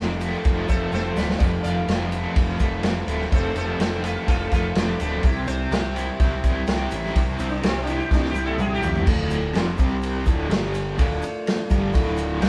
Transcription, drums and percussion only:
0.20 ride medium
0.20 shaker medium
0.33 shaker soft
0.44 kick loud
0.44 ride medium
0.44 shaker medium
0.68 kick medium
0.68 ride medium
0.68 shaker loud
0.92 snare medium
0.92 shaker medium
1.16 snare medium
1.16 shaker loud
1.29 snare medium
1.40 kick loud
1.40 ride medium
1.40 shaker medium
1.64 ride medium
1.64 shaker loud
1.88 snare loud
1.88 ride medium
1.88 shaker medium
2.12 ride medium
2.12 shaker medium
2.35 kick loud
2.35 ride loud
2.35 shaker medium
2.59 kick medium
2.59 ride medium
2.59 shaker medium
2.83 snare loud
2.83 ride medium
2.83 shaker medium
3.08 ride medium
3.08 shaker medium
3.21 snare soft
3.32 kick loud
3.32 ride loud
3.32 shaker medium
3.55 ride medium
3.55 shaker medium
3.80 snare loud
3.80 ride loud
3.80 shaker medium
4.04 ride medium
4.04 shaker medium
4.28 kick loud
4.28 ride loud
4.28 shaker medium
4.51 kick medium
4.51 ride medium
4.51 shaker medium
4.75 snare loud
4.75 ride loud
4.75 shaker medium
5.00 ride medium
5.00 shaker loud
5.23 kick loud
5.23 ride medium
5.23 shaker medium
5.47 ride medium
5.47 shaker loud
5.71 snare loud
5.71 ride medium
5.71 shaker medium
5.96 ride medium
5.96 shaker loud
6.20 kick loud
6.20 ride medium
6.20 shaker medium
6.44 kick medium
6.44 ride medium
6.44 shaker medium
6.67 snare loud
6.67 ride medium
6.67 shaker medium
6.90 ride medium
6.90 shaker medium
7.05 snare soft
7.15 kick loud
7.15 ride loud
7.15 shaker medium
7.39 ride medium
7.39 shaker medium
7.51 shaker soft
7.63 snare loud
7.63 ride loud
7.63 shaker medium
7.87 ride medium
7.87 shaker medium
7.99 shaker soft
8.11 kick loud
8.11 snare medium
8.11 shaker medium
8.25 snare medium
8.35 shaker medium
8.47 high tom medium
8.59 mid tom medium
8.59 shaker medium
8.82 floor tom loud
8.82 shaker medium
8.95 floor tom medium
8.95 shaker soft
9.06 kick loud
9.06 crash loud
9.06 shaker medium
9.30 ride medium
9.30 shaker loud
9.54 snare loud
9.54 ride medium
9.54 shaker medium
9.78 kick loud
9.78 ride medium
9.78 shaker medium
10.02 ride medium
10.02 shaker medium
10.25 kick loud
10.25 ride medium
10.25 shaker medium
10.50 snare loud
10.50 ride medium
10.50 shaker medium
10.74 ride medium
10.74 shaker medium
10.98 kick loud
10.98 ride loud
10.98 shaker medium
11.22 ride medium
11.22 shaker medium
11.47 snare loud
11.47 ride medium
11.47 shaker medium
11.70 kick loud
11.70 ride medium
11.70 shaker medium
11.93 kick loud
11.93 ride loud
11.93 shaker medium
12.17 ride medium
12.17 shaker loud
12.41 snare loud
12.41 ride medium
12.41 shaker medium

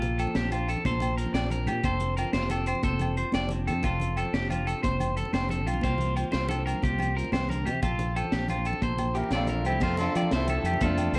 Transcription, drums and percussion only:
0.02 closed hi-hat soft
0.02 low conga medium
0.10 low conga soft
0.19 closed hi-hat soft
0.19 low agogo medium
0.27 low conga medium
0.35 snare medium
0.35 closed hi-hat medium
0.35 high conga medium
0.35 low conga soft
0.52 closed hi-hat soft
0.52 low conga medium
0.52 low agogo medium
0.68 closed hi-hat soft
0.68 low agogo medium
0.77 low conga medium
0.85 kick medium
0.85 closed hi-hat medium
0.85 high conga medium
0.85 low conga soft
0.93 low conga soft
1.00 closed hi-hat soft
1.00 low conga medium
1.00 low agogo medium
1.18 closed hi-hat soft
1.26 low conga medium
1.34 snare medium
1.34 closed hi-hat medium
1.34 high conga soft
1.34 low agogo medium
1.50 closed hi-hat soft
1.50 low conga medium
1.67 closed hi-hat soft
1.67 low conga medium
1.67 low agogo medium
1.83 kick medium
1.83 closed hi-hat medium
1.83 high conga medium
1.83 low agogo medium
2.00 closed hi-hat soft
2.00 low conga medium
2.17 closed hi-hat soft
2.17 low conga soft
2.17 low agogo medium
2.24 low conga medium
2.33 snare medium
2.33 closed hi-hat medium
2.33 high conga medium
2.50 closed hi-hat soft
2.50 low conga medium
2.50 low agogo medium
2.66 closed hi-hat soft
2.66 low agogo medium
2.75 low conga medium
2.83 kick medium
2.83 closed hi-hat medium
2.83 high conga medium
2.83 low conga soft
2.99 closed hi-hat soft
2.99 low conga medium
2.99 low agogo medium
3.17 closed hi-hat soft
3.24 low conga medium
3.32 snare medium
3.32 closed hi-hat medium
3.32 high conga medium
3.32 low agogo medium
3.49 closed hi-hat soft
3.49 low conga medium
3.67 closed hi-hat soft
3.67 low agogo medium
3.83 kick medium
3.83 closed hi-hat medium
3.83 high conga medium
3.83 low agogo medium
4.00 closed hi-hat soft
4.00 low conga medium
4.17 closed hi-hat soft
4.17 low conga soft
4.17 low agogo medium
4.25 low conga medium
4.34 snare medium
4.34 closed hi-hat medium
4.34 high conga medium
4.50 closed hi-hat soft
4.50 low conga medium
4.50 low agogo medium
4.67 closed hi-hat soft
4.67 low agogo medium
4.83 kick medium
4.83 closed hi-hat medium
4.83 high conga medium
4.83 low conga soft
5.00 closed hi-hat soft
5.00 low conga medium
5.00 low agogo medium
5.17 closed hi-hat soft
5.25 low conga medium
5.33 snare medium
5.33 closed hi-hat medium
5.33 high conga medium
5.33 low agogo medium
5.49 closed hi-hat soft
5.49 low conga medium
5.67 closed hi-hat soft
5.67 low agogo medium
5.74 low conga medium
5.81 kick medium
5.81 closed hi-hat medium
5.81 high conga medium
5.81 low agogo medium
5.98 closed hi-hat soft
5.98 low conga medium
6.17 closed hi-hat soft
6.17 low agogo medium
6.24 low conga medium
6.32 snare medium
6.32 closed hi-hat medium
6.32 high conga medium
6.49 closed hi-hat soft
6.49 low conga medium
6.49 low agogo medium
6.67 closed hi-hat soft
6.67 low agogo medium
6.75 low conga medium
6.83 kick medium
6.83 closed hi-hat medium
6.83 high conga medium
6.83 low conga soft
6.99 closed hi-hat soft
6.99 low conga medium
6.99 low agogo medium
7.18 closed hi-hat soft
7.24 low conga medium
7.32 snare medium
7.32 closed hi-hat medium
7.32 high conga medium
7.32 low agogo medium
7.49 closed hi-hat soft
7.49 low conga medium
7.66 closed hi-hat soft
7.66 low agogo medium
7.75 low conga medium
7.83 kick medium
7.83 closed hi-hat medium
7.83 high conga medium
7.83 low agogo medium
7.99 closed hi-hat soft
7.99 low conga medium
8.16 closed hi-hat soft
8.16 low agogo medium
8.24 low conga medium
8.32 snare medium
8.32 closed hi-hat medium
8.32 high conga medium
8.41 low conga soft
8.48 closed hi-hat soft
8.48 low conga loud
8.48 low agogo medium
8.57 low conga soft
8.65 closed hi-hat soft
8.65 low agogo medium
8.73 low conga medium
8.82 kick medium
8.82 closed hi-hat medium
8.82 high conga loud
8.82 low conga soft
8.98 closed hi-hat soft
8.98 low conga medium
8.98 low agogo medium
9.07 low conga soft
9.15 closed hi-hat soft
9.24 low conga medium
9.31 snare medium
9.31 closed hi-hat medium
9.31 high conga loud
9.31 low agogo medium
9.47 closed hi-hat soft
9.47 low conga medium
9.65 closed hi-hat soft
9.65 low agogo medium
9.72 low conga medium
9.80 kick medium
9.80 crash medium
9.80 high conga medium
9.80 low agogo medium
9.97 closed hi-hat soft
9.97 low conga medium
10.15 closed hi-hat soft
10.15 low conga soft
10.15 low agogo medium
10.23 low conga medium
10.31 snare medium
10.31 closed hi-hat medium
10.31 high conga medium
10.31 low conga soft
10.48 closed hi-hat medium
10.48 low conga medium
10.48 low agogo medium
10.65 closed hi-hat medium
10.65 low conga soft
10.65 low agogo medium
10.73 low conga medium
10.81 kick medium
10.81 closed hi-hat medium
10.81 high conga medium
10.81 low conga soft
10.98 closed hi-hat medium
10.98 low conga medium
10.98 low agogo medium
11.14 closed hi-hat soft

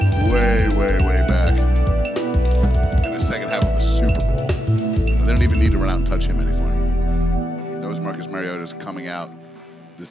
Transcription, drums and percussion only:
0.01 closed hi-hat soft
0.01 claves medium
0.12 kick medium
0.12 closed hi-hat medium
0.17 kick medium
0.21 kick medium
0.26 kick loud
0.30 closed hi-hat medium
0.36 claves medium
0.41 closed hi-hat medium
0.50 closed hi-hat soft
0.59 kick loud
0.70 closed hi-hat medium
0.88 closed hi-hat medium
0.99 kick loud
0.99 closed hi-hat medium
0.99 claves medium
1.17 closed hi-hat soft
1.29 closed hi-hat medium
1.29 low conga loud
1.47 kick loud
1.47 closed hi-hat soft
1.47 claves medium
1.58 closed hi-hat medium
1.76 closed hi-hat soft
1.87 kick loud
2.05 closed hi-hat medium
2.05 claves medium
2.16 snare loud
2.16 closed hi-hat medium
2.34 kick loud
2.34 closed hi-hat soft
2.45 closed hi-hat medium
2.45 claves medium
2.51 closed hi-hat medium
2.55 closed hi-hat medium
2.63 closed hi-hat medium
2.63 closed hi-hat soft
2.63 low conga loud
2.71 kick medium
2.71 closed hi-hat soft
2.74 closed hi-hat medium
2.83 kick medium
2.92 kick medium
2.92 closed hi-hat soft
2.98 kick loud
3.04 closed hi-hat medium
3.04 claves medium
3.21 kick loud
3.21 closed hi-hat medium
3.33 closed hi-hat medium
3.51 closed hi-hat soft
3.51 claves medium
3.62 kick loud
3.62 closed hi-hat loud
3.62 low conga medium
3.80 closed hi-hat medium
4.09 kick loud
4.09 claves medium
4.20 closed hi-hat medium
4.38 closed hi-hat medium
4.49 kick loud
4.49 snare loud
4.49 closed hi-hat medium
4.49 claves medium
4.67 closed hi-hat soft
4.78 closed hi-hat loud
4.96 kick loud
4.96 closed hi-hat medium
5.07 closed hi-hat medium
5.07 claves medium
5.25 closed hi-hat soft
5.36 kick loud
5.36 closed hi-hat loud
5.41 kick medium
5.45 kick medium
5.50 kick medium
5.55 kick medium
5.55 closed hi-hat medium
5.55 claves medium
5.57 kick soft
5.60 kick soft
5.63 kick soft
5.66 kick loud

